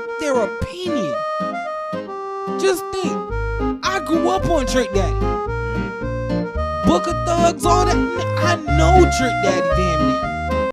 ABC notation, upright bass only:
X:1
M:2/4
L:1/8
Q:1/4=112
K:Eb
V:1 name="Upright bass" clef=bass
z4 | z4 | z4 | A,,,2 G,,,2 |
F,,,2 A,,,2 | B,,,2 B,,,2 | E,,2 B,,,2 | [K:Ab] A,,,2 A,,2 |
D,,2 _C,,2 | C,,2 E,,2 |]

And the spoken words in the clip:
their opinion. Just think, I grew up on Trick Daddy. Mm-hmm. Book of Thugs, all that. I know Trick Daddy damn near.